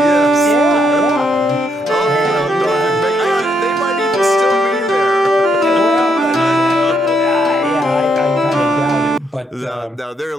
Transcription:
Already playing: steel-string acoustic guitar C3 G3 D4, accordion D4
0.33 steel-string acoustic guitar D4
0.71 steel-string acoustic guitar C4
1.09 steel-string acoustic guitar G3
1.15 accordion C4
1.49 steel-string acoustic guitar D4
1.86 steel-string acoustic guitar F3 F4, accordion A4
2.25 steel-string acoustic guitar C4
2.48 accordion G4
2.64 steel-string acoustic guitar F4, accordion A4
3.02 steel-string acoustic guitar A3
3.23 accordion G4
3.39 steel-string acoustic guitar C4, accordion F4
3.77 steel-string acoustic guitar F4
3.98 accordion A4
4.13 steel-string acoustic guitar G3 G4, accordion G4
4.50 steel-string acoustic guitar A#3
4.72 accordion A4
4.80 accordion A4
4.89 accordion G4, steel-string acoustic guitar G4
5.25 steel-string acoustic guitar D4
5.44 accordion F4
5.61 steel-string acoustic guitar A#3, accordion E4
5.98 steel-string acoustic guitar G4
6.16 accordion D4
6.34 steel-string acoustic guitar C3 E4, accordion E4
6.70 steel-string acoustic guitar G3
6.89 accordion F4
6.98 accordion F4
7.06 accordion E4, steel-string acoustic guitar E4
7.45 steel-string acoustic guitar C4
7.62 accordion D4
7.82 steel-string acoustic guitar G3, accordion C4
8.16 steel-string acoustic guitar E4
8.36 accordion E4
8.51 steel-string acoustic guitar D2 F4, accordion D4
8.89 steel-string acoustic guitar A3

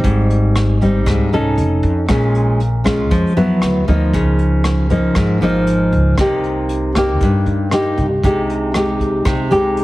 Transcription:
Already playing: nylon-string guitar G3 C4 D#4
0.04 upright bass G#1, nylon-string guitar G#2, kick, closed hi-hat
0.30 closed hi-hat
0.56 cross-stick, closed hi-hat
0.81 nylon-string guitar G3 C4 D#4, kick, closed hi-hat
1.06 upright bass C2, nylon-string guitar G#2, kick, cross-stick, closed hi-hat
1.33 upright bass C2, nylon-string guitar C#4 D#4 A4, closed hi-hat
1.57 upright bass F1, closed hi-hat
1.83 upright bass F2, kick, closed hi-hat
2.09 upright bass A#1, nylon-string guitar A#2 G#3 C#4 F4, kick, cross-stick, closed hi-hat
2.35 closed hi-hat
2.60 closed hi-hat
2.84 nylon-string guitar G#3 C#4 F4, kick, cross-stick
3.11 upright bass F2, nylon-string guitar F3, kick, closed hi-hat
3.37 upright bass F2, nylon-string guitar F#3 B3 E4, closed hi-hat
3.62 upright bass D2, cross-stick, closed hi-hat
3.88 upright bass D2, nylon-string guitar F3 A#3 D#4, kick, closed hi-hat
4.14 upright bass C#2, nylon-string guitar C#3, kick, closed hi-hat
4.39 closed hi-hat
4.64 cross-stick, closed hi-hat
4.90 nylon-string guitar F3 A#3 D#4, kick, closed hi-hat
5.15 upright bass G#1, nylon-string guitar G#2, kick, cross-stick, closed hi-hat
5.41 upright bass G#1, nylon-string guitar F3 A#3 D#4, closed hi-hat
5.67 closed hi-hat
5.92 upright bass C#2, kick, closed hi-hat
6.18 upright bass C2, nylon-string guitar C3 A#3 D#4 G4, kick, cross-stick, closed hi-hat
6.43 closed hi-hat
6.69 closed hi-hat
6.95 nylon-string guitar A#3 D#4 G4, kick, cross-stick, closed hi-hat
7.20 upright bass G2, nylon-string guitar G2, kick, closed hi-hat
7.46 upright bass G2, closed hi-hat
7.71 nylon-string guitar A#3 D#4 G4, cross-stick, closed hi-hat
7.97 upright bass C2, kick, closed hi-hat
8.23 upright bass C2, nylon-string guitar C3 G#3 D#4 G4, kick, closed hi-hat
8.50 closed hi-hat
8.74 nylon-string guitar G#3 D#4 G4, cross-stick, closed hi-hat
9.00 kick, closed hi-hat
9.25 upright bass C2, nylon-string guitar C3, kick, cross-stick, closed hi-hat
9.51 upright bass C2, nylon-string guitar G#3 D#4 G4, closed hi-hat
9.77 closed hi-hat

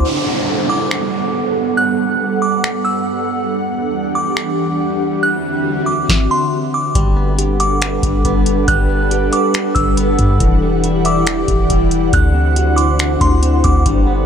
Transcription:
0.04 ambient pad G2 G3 B3 A4 F#5, downlifter
0.69 synth bell D6
0.91 finger snap
1.77 synth bell F#6
2.42 synth bell D6
2.64 finger snap
2.85 synth bell E6
3.50 ambient pad E2 E3 D4 G4, swell
4.15 synth bell D6
4.37 finger snap
5.23 synth bell F#6
5.86 synth bell D6
6.09 kick, snare
6.31 synth bell C6
6.74 synth bell D6
6.95 808-style bass G1, ambient pad G3 D4 A4 B4 F#5, clean electric guitar G3, kick, closed hi-hat
7.16 clean electric guitar B3
7.38 clean electric guitar G4, closed hi-hat
7.60 clean electric guitar F#5, synth bell D6, closed hi-hat
7.81 clean electric guitar G3, finger snap, closed hi-hat
8.03 808-style bass G1, kick, closed hi-hat
8.25 808-style bass G1, clean electric guitar B3, kick, closed hi-hat
8.46 closed hi-hat
8.68 808-style bass G1, clean electric guitar G3, synth bell F#6, kick, closed hi-hat
8.89 clean electric guitar B3
9.11 clean electric guitar G4, closed hi-hat
9.32 clean electric guitar F#5, synth bell D6, closed hi-hat
9.54 clean electric guitar G3, finger snap, closed hi-hat
9.75 808-style bass G1, synth bell E6, kick, closed hi-hat
9.97 clean electric guitar B3, closed hi-hat
10.19 808-style bass G2, kick, closed hi-hat
10.40 808-style bass E1, ambient pad E3 E4 G4 D5, clean electric guitar E3, kick, closed hi-hat
10.62 clean electric guitar G3
10.84 clean electric guitar E4, closed hi-hat
11.05 clean electric guitar E5, synth bell D6, closed hi-hat
11.27 clean electric guitar E3, finger snap, closed hi-hat
11.48 808-style bass E1, kick, closed hi-hat
11.70 808-style bass E1, clean electric guitar G3, kick, closed hi-hat
11.91 closed hi-hat
12.13 808-style bass D2, ambient pad D3 D4 E4 C5, clean electric guitar D3, synth bell F#6, kick, closed hi-hat
12.34 clean electric guitar C4
12.56 clean electric guitar F#4, closed hi-hat
12.76 clean electric guitar C6, synth bell D6, closed hi-hat
12.99 clean electric guitar D3, finger snap, closed hi-hat
13.21 808-style bass D2, synth bell C6, kick, closed hi-hat
13.42 clean electric guitar C4, closed hi-hat
13.64 808-style bass D2, synth bell D6, kick, closed hi-hat
13.86 808-style bass G1, ambient pad G3 D4 A4 B4, clean electric guitar G3, kick, closed hi-hat
14.07 clean electric guitar B3

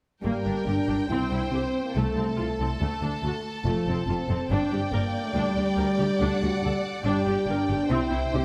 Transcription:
0.22 double bass section G1, cello section G2, french horn section G3, viola section A#3, violin section A#4 G5
0.44 double bass section G1, cello section G2, viola section D4
0.66 double bass section G1, cello section G2, french horn section D4, viola section G4
0.88 double bass section G1, cello section G2, viola section D4
1.09 cello section C2, double bass section C2, viola section C4, french horn section E4, violin section C5
1.31 double bass section C2, cello section C2, viola section E4
1.52 cello section C2, double bass section C2, french horn section C4, viola section G4
1.85 french horn section A#3
1.95 cello section C2, double bass section C2, french horn section A3, viola section A3, violin section A4 A5
2.16 cello section C2, double bass section C2, viola section C4
2.37 double bass section C2, cello section C2, viola section F4
2.59 double bass section C2, cello section C2, viola section C4
2.80 cello section D2, double bass section D2, viola section A3
3.02 cello section D2, double bass section D2, viola section D4
3.23 cello section D2, double bass section D2, viola section F#4
3.65 double bass section F1, cello section F2, french horn section F3, viola section A3
3.86 double bass section F1, cello section F2, viola section C4
4.06 double bass section F1, cello section F2, french horn section C4, viola section F4
4.28 double bass section F1, cello section F2, viola section C4
4.49 double bass section G1, cello section G2, viola section D4, french horn section D4, violin section D5 G5
4.71 double bass section G1, cello section G2, viola section G4
4.92 double bass section G1, cello section G2, french horn section A#3, viola section A#4
5.25 french horn section A3
5.34 double bass section D2, cello section D2, french horn section G3, viola section D4
5.55 double bass section D2, cello section D2, viola section G4
5.76 double bass section D2, cello section D2, viola section A#4
5.97 double bass section D2, cello section D2, viola section G4
6.20 cello section D2, double bass section D2, viola section D4, violin section F#5
6.41 cello section D2, double bass section D2, viola section F#4
6.61 cello section D2, double bass section D2, viola section A4
7.04 double bass section G1, cello section G2, french horn section G3, viola section D4, violin section G5
7.26 double bass section G1, cello section G2, viola section G4
7.47 double bass section G1, cello section G2, french horn section D4, viola section A#4
7.68 double bass section G1, cello section G2, viola section G4
7.89 double bass section C2, cello section C3, viola section C4, french horn section E4, violin section C5
8.10 double bass section C2, cello section C3, viola section E4
8.33 double bass section C2, cello section C3, french horn section C4, viola section G4

